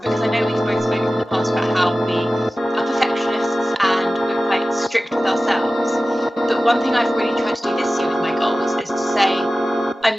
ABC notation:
X:1
M:4/4
L:1/8
Q:"Swing 16ths" 1/4=95
K:Bbm
V:1 name="Tonewheel organ"
[B,,=A,CEF=A]4 [B,,A,CEFA]4 | [B,DFAB]4 [B,DFAB]3 z | [B,_CDEFB]4 [B,CDEFB]4 | [B,DFGA]4 [B,DFGA]3 z |]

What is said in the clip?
Because I know we've both spoken in the past about how we are perfectionists and we're quite strict with ourselves. But one thing I've really tried to do this year with my goals is to say, I'm